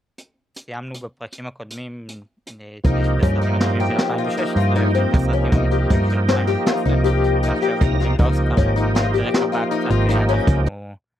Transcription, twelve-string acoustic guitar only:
2.85 3.14 D#4 medium
3.23 3.38 C#4 medium
3.41 3.56 D#4 medium
3.61 3.76 F4 medium
3.80 4.10 G4 medium
4.18 4.33 F4 medium
4.38 4.52 D#4 medium
4.57 4.71 F4 medium
4.76 4.91 D#4 medium
4.95 5.24 C4 medium
5.33 5.48 C#4 medium
5.52 5.67 D#4 medium
5.71 5.86 G4 medium
5.90 6.20 D#4 medium
6.28 6.43 C4 medium
6.47 6.62 G4 medium
6.66 6.81 F4 medium
6.85 7.00 D#4 medium
7.04 7.34 G4 medium
7.43 7.58 D#4 medium
7.62 7.77 G4 medium
7.81 7.96 D#4 medium
8.00 8.15 F4 medium
8.19 8.48 D#4 medium
8.57 8.72 C#4 medium
8.76 8.91 D#4 medium
8.95 9.10 F4 medium
9.14 9.44 G4 medium
9.52 9.67 F4 medium
9.71 9.86 D#4 medium
9.90 10.05 F4 medium
10.09 10.24 D#4 medium
10.29 10.58 C#4 medium

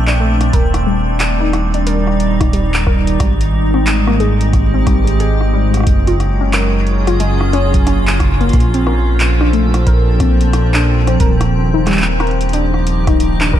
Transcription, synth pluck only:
0.07 0.16 D4 medium
0.20 0.34 A3 medium
0.53 0.73 A#4 medium
0.87 1.06 G3 medium
1.41 1.53 D#4 medium
1.74 1.83 D4 medium
1.87 2.01 A#4 medium
2.41 2.49 D#4 medium
2.53 2.68 G3 medium
2.87 3.06 A#4 medium
3.20 3.40 G3 medium
3.74 3.86 C4 medium
4.07 4.16 A#3 medium
4.20 4.34 G#4 medium
4.74 4.83 C4 medium
4.87 5.01 G3 medium
5.20 5.40 G#4 medium
5.53 5.73 G3 medium
6.07 6.19 F4 medium
6.41 6.49 C#4 medium
6.53 6.68 A#4 medium
7.07 7.16 F4 medium
7.20 7.34 G#3 medium
7.53 7.68 C#4 loud
7.87 7.95 C#4 medium
8.41 8.46 A#3 medium
8.74 8.83 C4 medium
8.87 9.01 A#4 medium
9.41 9.49 D4 medium
9.53 9.68 A3 medium
9.87 10.06 A#4 medium
10.20 10.34 C4 medium
10.74 10.86 D4 medium
11.07 11.16 C4 medium
11.20 11.34 A#4 medium
11.74 11.83 D#4 medium
11.87 12.01 G3 medium
12.20 12.40 A#4 medium
12.53 12.68 D4 medium
13.07 13.19 D#4 medium
13.41 13.49 D4 medium
13.53 13.59 A#4 medium

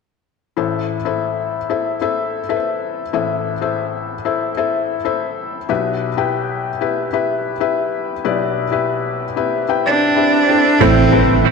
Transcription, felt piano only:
0.57 3.10 A1 medium
0.57 3.10 A2 medium
0.57 0.96 E4 medium
0.57 0.96 A4 medium
0.57 0.96 C5 medium
0.57 0.97 E5 medium
1.05 1.57 E4 medium
1.05 1.57 A4 soft
1.05 1.57 C5 medium
1.05 1.58 E5 medium
1.70 1.96 E4 medium
1.70 1.96 A4 medium
1.70 1.96 C5 medium
1.70 1.96 E5 medium
2.01 2.40 E4 medium
2.01 2.41 A4 medium
2.01 2.41 C5 medium
2.01 2.41 E5 medium
2.49 3.01 E4 medium
2.49 3.01 A4 medium
2.49 2.56 B4 soft
2.49 3.02 E5 medium
2.56 3.05 C5 medium
3.13 5.66 A1 medium
3.13 5.66 A2 medium
3.13 3.52 E4 medium
3.13 3.53 A4 medium
3.13 3.53 C5 medium
3.13 3.53 E5 medium
3.61 4.13 E4 medium
3.61 4.13 A4 medium
3.61 4.14 C5 medium
3.61 4.14 E5 medium
4.25 4.51 E4 medium
4.25 4.51 A4 medium
4.25 4.52 C5 medium
4.25 4.52 E5 medium
4.57 4.96 E4 medium
4.57 4.96 A4 medium
4.57 4.97 C5 medium
4.57 4.97 E5 medium
5.05 5.57 E4 medium
5.05 5.57 A4 medium
5.05 5.57 C5 medium
5.05 5.57 E5 medium
5.69 8.21 B1 medium
5.69 8.21 B2 medium
5.69 6.08 E4 medium
5.69 6.08 G4 medium
5.69 6.08 B4 medium
5.69 6.09 E5 medium
6.17 6.69 E4 medium
6.17 6.69 G4 medium
6.17 6.70 B4 medium
6.17 6.70 G5 medium
6.81 7.07 E4 medium
6.81 7.07 G4 medium
6.81 7.08 B4 medium
6.81 7.08 E5 medium
7.13 7.52 E4 medium
7.13 7.52 G4 medium
7.13 7.52 B4 medium
7.13 7.52 E5 medium
7.60 8.13 E4 medium
7.60 8.13 G4 medium
7.60 8.13 B4 medium
7.60 8.13 E5 medium
8.25 10.45 B1 medium
8.25 10.45 B2 medium
8.25 8.64 E4 medium
8.25 8.64 G4 medium
8.25 8.64 B4 medium
8.25 8.64 D5 medium
8.72 9.24 E4 medium
8.72 9.24 G4 medium
8.72 9.24 B4 medium
8.72 9.25 E5 medium
9.36 9.63 E4 medium
9.36 9.63 G4 medium
9.36 9.63 B4 medium
9.36 9.63 E5 medium
9.68 10.07 E4 medium
9.68 10.08 G4 medium
9.68 10.08 B4 medium
9.68 10.08 G5 medium
10.16 10.47 E4 medium
10.16 10.48 G4 medium
10.16 10.49 B4 medium
10.16 10.47 E5 medium
10.48 10.74 E4 medium
10.48 10.74 A4 medium
10.48 10.75 C5 medium
10.48 10.75 E5 medium
10.80 11.52 A2 medium
10.80 11.06 A3 medium
10.80 11.06 C4 medium
10.80 11.06 E4 medium
10.80 11.07 A4 medium
10.80 11.07 C5 medium
11.11 11.52 A3 medium
11.11 11.52 C4 medium
11.11 11.52 E4 medium
11.11 11.52 A4 medium
11.11 11.19 B4 medium
11.19 11.52 C5 medium

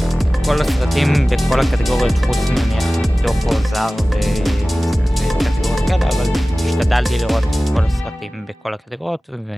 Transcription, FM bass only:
0.00 0.19 E1 loud
0.20 0.56 E1 loud
0.58 0.79 E1 medium
0.81 1.13 E2 loud
1.15 1.50 E1 loud
1.52 1.74 E1 loud
1.76 1.97 E1 medium
1.99 2.31 E1 loud
2.33 2.68 F#1 medium
2.70 3.02 E2 loud
3.04 3.39 E1 loud
3.41 3.63 E1 loud
3.98 4.34 E1 loud
4.36 4.57 E1 medium
4.59 4.91 E2 medium
4.93 5.28 E1 loud
5.30 5.52 E1 loud
5.54 5.75 E1 medium
5.77 6.09 E1 loud
6.11 6.46 F#1 medium
6.48 6.80 E2 loud
6.82 6.93 E1 loud
7.43 7.75 D2 loud
7.76 7.98 E1 loud

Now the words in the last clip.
את כל הסרטים בכל הקטגוריות, חוץ מנניח מדוקו, זר ו... וקטגוריות כאלה, אבל השתדלתי לראות את כל הסרטים בכל הקטגוריות,